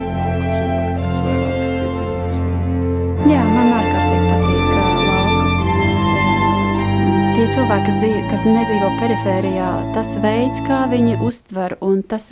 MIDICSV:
0, 0, Header, 1, 6, 480
1, 0, Start_track
1, 0, Key_signature, -1, "major"
1, 0, Tempo, 1077199
1, 921, Tempo, 1123596
1, 1401, Tempo, 1226994
1, 1402, Time_signature, 4, 2, 24, 8
1, 1402, Key_signature, -1, "minor"
1, 1881, Tempo, 1188119
1, 2841, Tempo, 1282051
1, 3321, Tempo, 1360544
1, 3801, Tempo, 1318681
1, 4478, End_track
2, 0, Start_track
2, 0, Title_t, "Violin section"
2, 0, Program_c, 0, 48
2, 0, Note_on_c, 0, 79, 107
2, 442, Note_on_c, 0, 77, 97
2, 444, Note_off_c, 0, 79, 0
2, 1140, Note_off_c, 0, 77, 0
2, 1403, Note_on_c, 0, 81, 122
2, 1867, Note_off_c, 0, 81, 0
2, 1883, Note_on_c, 0, 86, 127
2, 2362, Note_off_c, 0, 86, 0
2, 2363, Note_on_c, 0, 84, 127
2, 2843, Note_off_c, 0, 84, 0
2, 2844, Note_on_c, 0, 82, 112
2, 3319, Note_off_c, 0, 82, 0
2, 3324, Note_on_c, 0, 82, 110
2, 3794, Note_off_c, 0, 82, 0
2, 3807, Note_on_c, 0, 81, 73
2, 4478, Note_off_c, 0, 81, 0
2, 4478, End_track
3, 0, Start_track
3, 0, Title_t, "Violin section"
3, 0, Program_c, 1, 48
3, 0, Note_on_c, 1, 76, 90
3, 441, Note_on_c, 1, 72, 101
3, 444, Note_off_c, 1, 76, 0
3, 1154, Note_off_c, 1, 72, 0
3, 1404, Note_on_c, 1, 77, 100
3, 1867, Note_off_c, 1, 77, 0
3, 1882, Note_on_c, 1, 81, 114
3, 2358, Note_off_c, 1, 81, 0
3, 2362, Note_on_c, 1, 81, 120
3, 2833, Note_off_c, 1, 81, 0
3, 2844, Note_on_c, 1, 79, 99
3, 3320, Note_off_c, 1, 79, 0
3, 3324, Note_on_c, 1, 79, 90
3, 3794, Note_off_c, 1, 79, 0
3, 3805, Note_on_c, 1, 76, 62
3, 4478, Note_off_c, 1, 76, 0
3, 4478, End_track
4, 0, Start_track
4, 0, Title_t, "Viola section"
4, 0, Program_c, 2, 48
4, 0, Note_on_c, 2, 60, 76
4, 0, Note_on_c, 2, 69, 76
4, 193, Note_off_c, 2, 69, 0
4, 194, Note_off_c, 2, 60, 0
4, 206, Note_on_c, 2, 60, 69
4, 207, Note_on_c, 2, 69, 67
4, 675, Note_off_c, 2, 60, 0
4, 676, Note_off_c, 2, 69, 0
4, 686, Note_on_c, 2, 60, 74
4, 686, Note_on_c, 2, 69, 74
4, 1148, Note_off_c, 2, 60, 0
4, 1148, Note_off_c, 2, 69, 0
4, 1157, Note_on_c, 2, 60, 71
4, 1157, Note_on_c, 2, 69, 76
4, 1397, Note_off_c, 2, 60, 0
4, 1397, Note_off_c, 2, 69, 0
4, 1402, Note_on_c, 2, 62, 81
4, 1402, Note_on_c, 2, 69, 82
4, 1636, Note_off_c, 2, 62, 0
4, 1636, Note_off_c, 2, 69, 0
4, 1642, Note_on_c, 2, 62, 88
4, 1644, Note_on_c, 2, 69, 88
4, 2112, Note_off_c, 2, 62, 0
4, 2113, Note_off_c, 2, 69, 0
4, 2123, Note_on_c, 2, 62, 75
4, 2123, Note_on_c, 2, 69, 82
4, 2357, Note_off_c, 2, 62, 0
4, 2357, Note_off_c, 2, 69, 0
4, 2363, Note_on_c, 2, 64, 87
4, 2364, Note_on_c, 2, 67, 84
4, 2597, Note_off_c, 2, 64, 0
4, 2598, Note_off_c, 2, 67, 0
4, 2602, Note_on_c, 2, 64, 76
4, 2603, Note_on_c, 2, 67, 77
4, 3065, Note_off_c, 2, 64, 0
4, 3065, Note_off_c, 2, 67, 0
4, 3075, Note_on_c, 2, 64, 64
4, 3076, Note_on_c, 2, 67, 69
4, 3317, Note_off_c, 2, 64, 0
4, 3318, Note_off_c, 2, 67, 0
4, 3324, Note_on_c, 2, 61, 60
4, 3325, Note_on_c, 2, 64, 59
4, 3559, Note_off_c, 2, 61, 0
4, 3559, Note_off_c, 2, 64, 0
4, 3563, Note_on_c, 2, 61, 67
4, 3565, Note_on_c, 2, 64, 62
4, 4037, Note_off_c, 2, 61, 0
4, 4038, Note_off_c, 2, 64, 0
4, 4049, Note_on_c, 2, 61, 55
4, 4049, Note_on_c, 2, 64, 53
4, 4478, Note_off_c, 2, 61, 0
4, 4478, Note_off_c, 2, 64, 0
4, 4478, End_track
5, 0, Start_track
5, 0, Title_t, "Cello section"
5, 0, Program_c, 3, 48
5, 0, Note_on_c, 3, 41, 75
5, 391, Note_off_c, 3, 41, 0
5, 450, Note_on_c, 3, 41, 84
5, 868, Note_off_c, 3, 41, 0
5, 921, Note_on_c, 3, 41, 96
5, 1342, Note_off_c, 3, 41, 0
5, 1402, Note_on_c, 3, 41, 112
5, 1826, Note_off_c, 3, 41, 0
5, 1884, Note_on_c, 3, 41, 99
5, 2305, Note_off_c, 3, 41, 0
5, 2361, Note_on_c, 3, 43, 98
5, 2785, Note_off_c, 3, 43, 0
5, 2842, Note_on_c, 3, 43, 98
5, 3262, Note_off_c, 3, 43, 0
5, 3321, Note_on_c, 3, 45, 75
5, 3745, Note_off_c, 3, 45, 0
5, 3800, Note_on_c, 3, 45, 75
5, 4229, Note_off_c, 3, 45, 0
5, 4284, Note_on_c, 3, 45, 61
5, 4478, Note_off_c, 3, 45, 0
5, 4478, End_track
6, 0, Start_track
6, 0, Title_t, "Double bass section"
6, 0, Program_c, 4, 48
6, 0, Note_on_c, 4, 29, 74
6, 389, Note_off_c, 4, 29, 0
6, 444, Note_on_c, 4, 29, 88
6, 865, Note_off_c, 4, 29, 0
6, 919, Note_on_c, 4, 29, 81
6, 1341, Note_off_c, 4, 29, 0
6, 1402, Note_on_c, 4, 29, 93
6, 1826, Note_off_c, 4, 29, 0
6, 1883, Note_on_c, 4, 29, 98
6, 2305, Note_off_c, 4, 29, 0
6, 2361, Note_on_c, 4, 31, 100
6, 2785, Note_off_c, 4, 31, 0
6, 2845, Note_on_c, 4, 31, 79
6, 3264, Note_off_c, 4, 31, 0
6, 3323, Note_on_c, 4, 33, 84
6, 3747, Note_off_c, 4, 33, 0
6, 3802, Note_on_c, 4, 33, 69
6, 4230, Note_off_c, 4, 33, 0
6, 4287, Note_on_c, 4, 33, 69
6, 4478, Note_off_c, 4, 33, 0
6, 4478, End_track
0, 0, End_of_file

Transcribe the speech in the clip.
lauku cilvēku, kas vairāk iedziļinās varbūt? Jā, man ārkārtīgi patīk uh, lauku. Uh, tie cilvēki, kas, dzīvo, kas nedzīvo perifērijā, tas veids, kā viņi uztver, un tas